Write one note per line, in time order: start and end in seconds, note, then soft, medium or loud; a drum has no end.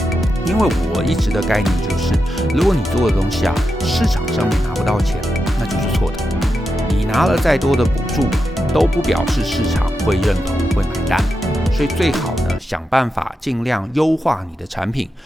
0.00 12.58 E2 medium
0.00 12.57 E3 medium
0.00 12.58 E3 medium
0.00 1.20 F#3 loud
0.00 1.70 B3 medium
0.00 12.57 B3 medium
0.00 12.57 E4 medium
0.00 12.58 E4 medium
0.00 1.19 F#4 loud
0.00 4.98 B4 medium
0.00 0.11 E5 medium
0.00 12.57 F#5 medium
0.12 0.31 E1 loud
0.12 closed hi-hat soft
0.12 claves soft
0.23 0.28 B4 medium
0.23 kick loud
0.23 closed hi-hat medium
0.23 mid tom medium
0.36 closed hi-hat soft
0.47 0.67 D1 loud
0.47 0.55 G5 medium
0.47 open hi-hat loud
0.60 closed hi-hat soft
0.71 kick loud
0.71 snare loud
0.71 closed hi-hat medium
0.71 claves medium
0.83 0.90 B4 medium
0.83 closed hi-hat soft
0.95 1.14 E1 loud
0.95 1.06 E5 medium
0.95 mid tom medium
0.95 open hi-hat loud
1.07 1.17 E4 medium
1.07 closed hi-hat soft
1.19 2.52 B3 loud
1.19 1.30 E4 loud
1.19 2.52 B4 loud
1.19 kick loud
1.19 closed hi-hat medium
1.31 1.35 F#4 medium
1.31 closed hi-hat soft
1.31 claves medium
1.42 1.62 E1 loud
1.42 1.50 E5 medium
1.42 open hi-hat loud
1.55 closed hi-hat soft
1.66 5.51 A4 medium
1.66 1.71 F#5 medium
1.66 kick loud
1.66 snare loud
1.66 closed hi-hat medium
1.66 mid tom medium
1.79 1.86 G4 medium
1.79 closed hi-hat soft
1.90 2.00 E1 loud
1.90 2.02 E5 medium
1.90 open hi-hat loud
1.90 claves medium
2.02 2.21 E1 loud
2.02 closed hi-hat soft
2.14 2.18 B4 medium
2.14 kick loud
2.14 closed hi-hat medium
2.26 closed hi-hat soft
2.38 2.57 D1 loud
2.38 2.45 G5 medium
2.38 mid tom medium
2.38 open hi-hat loud
2.50 closed hi-hat soft
2.50 claves medium
2.61 3.58 D4 loud
2.61 3.57 D5 loud
2.61 kick loud
2.61 snare loud
2.61 closed hi-hat medium
2.74 2.81 B4 medium
2.74 closed hi-hat soft
2.85 3.05 E1 loud
2.85 2.97 E5 medium
2.85 open hi-hat loud
2.98 3.08 E4 medium
2.98 closed hi-hat soft
3.09 3.21 E4 loud
3.09 kick loud
3.09 closed hi-hat medium
3.09 mid tom medium
3.09 claves medium
3.21 3.26 F#4 medium
3.21 closed hi-hat soft
3.33 3.52 E1 loud
3.33 3.41 E5 medium
3.33 open hi-hat loud
3.45 closed hi-hat soft
3.57 4.90 F#4 loud
3.57 4.90 F#5 loud
3.57 3.61 F#5 medium
3.57 kick loud
3.57 snare loud
3.57 closed hi-hat medium
3.69 3.76 G4 medium
3.69 closed hi-hat soft
3.69 claves medium
3.80 3.90 E1 medium
3.80 3.92 E5 medium
3.80 mid tom medium
3.80 open hi-hat loud
3.93 4.12 E1 loud
3.93 closed hi-hat soft
4.04 4.09 B4 medium
4.04 kick loud
4.04 closed hi-hat medium
4.17 closed hi-hat soft
4.28 4.47 E2 loud
4.28 4.33 E4 medium
4.28 open hi-hat loud
4.28 claves medium
4.40 4.48 G4 loud
4.40 closed hi-hat soft
4.52 kick loud
4.52 snare loud
4.52 closed hi-hat medium
4.52 mid tom medium
4.64 closed hi-hat soft
4.76 4.95 B1 medium
4.76 4.83 B4 loud
4.76 open hi-hat loud
4.88 4.95 F#4 medium
4.88 closed hi-hat soft
4.88 claves medium
4.99 6.44 G3 loud
4.99 5.11 E4 loud
4.99 6.42 G4 loud
4.99 12.58 E5 medium
4.99 kick loud
4.99 closed hi-hat medium
4.99 mid tom medium
5.12 5.16 F#4 medium
5.12 closed hi-hat soft
5.23 5.43 E1 loud
5.23 5.31 E5 medium
5.23 open hi-hat loud
5.36 closed hi-hat soft
5.36 claves medium
5.47 9.32 B3 medium
5.47 5.52 F#5 medium
5.47 kick loud
5.47 snare loud
5.47 closed hi-hat medium
5.60 5.67 G4 medium
5.60 closed hi-hat soft
5.71 5.81 E1 medium
5.71 5.83 E5 medium
5.71 mid tom medium
5.71 open hi-hat loud
5.83 6.02 E1 loud
5.83 closed hi-hat soft
5.95 5.99 B4 medium
5.95 kick loud
5.95 closed hi-hat medium
5.95 claves medium
6.07 closed hi-hat soft
6.19 6.38 D1 loud
6.19 6.26 G5 medium
6.19 open hi-hat loud
6.31 closed hi-hat soft
6.42 7.29 A3 medium
6.42 7.29 A4 loud
6.42 kick loud
6.42 snare loud
6.42 closed hi-hat medium
6.42 mid tom medium
6.55 6.62 B4 medium
6.55 closed hi-hat soft
6.55 claves medium
6.66 6.86 E1 loud
6.66 6.78 E5 medium
6.66 open hi-hat loud
6.79 6.89 E4 medium
6.79 closed hi-hat soft
6.90 7.02 E4 loud
6.90 kick loud
6.90 closed hi-hat medium
7.02 7.07 F#4 medium
7.02 closed hi-hat soft
7.14 7.33 E1 loud
7.14 7.22 E5 medium
7.14 mid tom medium
7.14 open hi-hat loud
7.14 claves medium
7.26 closed hi-hat soft
7.38 8.71 F#3 loud
7.38 8.71 F#4 loud
7.38 7.42 F#5 medium
7.38 kick loud
7.38 snare loud
7.38 closed hi-hat medium
7.50 7.57 G4 medium
7.50 closed hi-hat soft
7.62 7.71 E1 medium
7.62 7.73 E5 medium
7.62 open hi-hat loud
7.74 7.93 E1 loud
7.74 closed hi-hat soft
7.74 claves medium
7.85 7.90 B4 medium
7.85 kick loud
7.85 closed hi-hat medium
7.85 mid tom loud
7.98 closed hi-hat soft
8.09 8.28 D1 loud
8.09 8.17 G5 medium
8.09 open hi-hat loud
8.22 closed hi-hat soft
8.33 kick loud
8.33 snare loud
8.33 closed hi-hat medium
8.33 claves medium
8.45 8.52 B4 medium
8.45 closed hi-hat soft
8.57 8.76 E1 loud
8.57 8.68 E5 medium
8.57 mid tom loud
8.57 open hi-hat loud
8.69 8.79 E4 medium
8.69 closed hi-hat soft
8.81 10.25 D4 loud
8.81 8.92 E4 loud
8.81 10.23 D5 loud
8.81 kick loud
8.81 closed hi-hat medium
8.93 8.97 F#4 medium
8.93 closed hi-hat soft
8.93 claves medium
9.04 9.24 E1 loud
9.04 9.12 E5 medium
9.04 open hi-hat loud
9.17 closed hi-hat soft
9.28 12.58 F#4 medium
9.28 9.33 F#5 medium
9.28 kick loud
9.28 snare loud
9.28 closed hi-hat medium
9.28 mid tom loud
9.40 9.48 G4 medium
9.40 closed hi-hat soft
9.52 9.62 E1 medium
9.52 9.63 E5 medium
9.52 open hi-hat loud
9.52 claves medium
9.64 9.83 E1 loud
9.64 closed hi-hat soft
9.76 9.80 B4 medium
9.76 kick loud
9.76 closed hi-hat medium
9.88 closed hi-hat soft
10.00 10.19 D1 loud
10.00 10.07 G5 medium
10.00 mid tom loud
10.00 open hi-hat loud
10.12 closed hi-hat soft
10.12 claves medium
10.23 11.09 C#4 loud
10.23 11.09 C#5 loud
10.23 kick loud
10.23 snare loud
10.23 closed hi-hat medium
10.36 10.43 B4 medium
10.36 closed hi-hat soft
10.47 10.67 E1 loud
10.47 10.59 E5 medium
10.47 open hi-hat loud
10.59 10.70 E4 medium
10.59 closed hi-hat soft
10.71 10.82 E4 loud
10.71 kick loud
10.71 closed hi-hat medium
10.71 mid tom loud
10.71 claves medium
10.83 10.88 F#4 medium
10.83 closed hi-hat soft
10.95 11.14 E1 loud
10.95 11.02 E5 medium
10.95 open hi-hat loud
11.07 closed hi-hat soft
11.18 12.52 A3 loud
11.18 12.52 A4 loud
11.18 11.23 F#5 medium
11.18 kick loud
11.18 snare loud
11.18 closed hi-hat medium
11.31 11.38 G4 medium
11.31 closed hi-hat soft
11.31 claves medium
11.42 11.52 E1 medium
11.42 11.54 E5 medium
11.42 mid tom loud
11.42 open hi-hat loud
11.55 11.74 E1 loud
11.55 closed hi-hat soft
11.66 11.71 B4 medium
11.66 kick loud
11.66 closed hi-hat medium
11.79 snare soft
11.79 closed hi-hat soft
11.90 12.09 E1 medium
11.90 11.98 G4 medium
11.90 open hi-hat loud
11.90 claves medium
12.02 12.07 F#4 loud
12.02 closed hi-hat soft
12.14 snare loud
12.14 closed hi-hat medium
12.14 mid tom loud
12.26 12.30 E5 medium
12.26 closed hi-hat medium
12.38 12.57 E1 medium
12.38 12.45 F#4 medium
12.38 open hi-hat loud
12.50 12.57 E5 loud
12.50 closed hi-hat soft
12.50 claves medium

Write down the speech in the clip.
因为我一直的概念就是，如果你做的东西啊，市场上面拿不到钱，那就是错的。你拿了再多的补助。都不表示市场会认同、会买单，所以最好呢，想办法尽量优化你的产品，